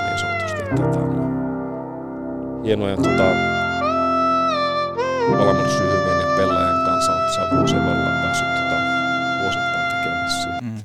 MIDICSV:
0, 0, Header, 1, 3, 480
1, 0, Start_track
1, 0, Key_signature, -1, "major"
1, 0, Tempo, 1134216
1, 1280, Time_signature, 4, 2, 24, 8
1, 4484, End_track
2, 0, Start_track
2, 0, Title_t, "Harmonica"
2, 0, Program_c, 0, 22
2, 0, Note_on_c, 0, 77, 85
2, 318, Note_off_c, 0, 77, 0
2, 1289, Note_on_c, 0, 77, 98
2, 1594, Note_off_c, 0, 77, 0
2, 1615, Note_on_c, 0, 76, 90
2, 1932, Note_off_c, 0, 76, 0
2, 1932, Note_on_c, 0, 74, 90
2, 2072, Note_off_c, 0, 74, 0
2, 2105, Note_on_c, 0, 72, 78
2, 2211, Note_off_c, 0, 72, 0
2, 2211, Note_on_c, 0, 70, 78
2, 2258, Note_on_c, 0, 74, 80
2, 2265, Note_off_c, 0, 70, 0
2, 2753, Note_on_c, 0, 76, 90
2, 2760, Note_off_c, 0, 74, 0
2, 3215, Note_off_c, 0, 76, 0
2, 3232, Note_on_c, 0, 77, 90
2, 4484, Note_off_c, 0, 77, 0
2, 4484, End_track
3, 0, Start_track
3, 0, Title_t, "Upright piano"
3, 0, Program_c, 1, 0
3, 0, Control_c, 1, 64, 127
3, 0, Note_on_c, 1, 43, 43
3, 0, Note_on_c, 1, 50, 42
3, 0, Note_on_c, 1, 53, 37
3, 0, Note_on_c, 1, 58, 41
3, 0, Note_on_c, 1, 69, 48
3, 301, Note_on_c, 1, 36, 52
3, 310, Note_on_c, 1, 48, 47
3, 312, Note_off_c, 1, 43, 0
3, 318, Note_off_c, 1, 50, 0
3, 323, Note_off_c, 1, 53, 0
3, 324, Note_on_c, 1, 52, 46
3, 328, Note_off_c, 1, 58, 0
3, 328, Control_c, 1, 64, 0
3, 334, Note_off_c, 1, 69, 0
3, 338, Note_on_c, 1, 62, 46
3, 346, Note_on_c, 1, 70, 58
3, 402, Control_c, 1, 64, 127
3, 1259, Note_on_c, 1, 41, 50
3, 1261, Note_off_c, 1, 48, 0
3, 1268, Note_on_c, 1, 48, 45
3, 1269, Note_off_c, 1, 36, 0
3, 1281, Note_off_c, 1, 52, 0
3, 1284, Note_on_c, 1, 53, 44
3, 1286, Control_c, 1, 64, 0
3, 1288, Note_off_c, 1, 62, 0
3, 1292, Note_off_c, 1, 70, 0
3, 1293, Note_on_c, 1, 57, 44
3, 1307, Note_on_c, 1, 67, 54
3, 1347, Control_c, 1, 64, 127
3, 2223, Note_off_c, 1, 48, 0
3, 2229, Note_on_c, 1, 48, 40
3, 2236, Note_on_c, 1, 50, 34
3, 2238, Note_on_c, 1, 55, 34
3, 2242, Note_on_c, 1, 65, 45
3, 3172, Note_off_c, 1, 41, 0
3, 3178, Note_on_c, 1, 41, 45
3, 3182, Note_off_c, 1, 48, 0
3, 3188, Note_on_c, 1, 48, 41
3, 3196, Note_off_c, 1, 50, 0
3, 3197, Note_off_c, 1, 55, 0
3, 3199, Note_off_c, 1, 53, 0
3, 3199, Note_off_c, 1, 65, 0
3, 3203, Note_off_c, 1, 57, 0
3, 3203, Note_on_c, 1, 52, 43
3, 3210, Note_off_c, 1, 67, 0
3, 3212, Note_on_c, 1, 57, 40
3, 3224, Note_on_c, 1, 67, 49
3, 4484, Note_off_c, 1, 41, 0
3, 4484, Note_off_c, 1, 48, 0
3, 4484, Note_off_c, 1, 52, 0
3, 4484, Note_off_c, 1, 57, 0
3, 4484, Note_off_c, 1, 67, 0
3, 4484, End_track
0, 0, End_of_file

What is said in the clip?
niin sanotusti, että tota, noin hienojen tota, valmennusryhmien ja pelaajien kanssa on tässä vuosien varrella päässyt tota, vuosittain tekemisiin. Mm.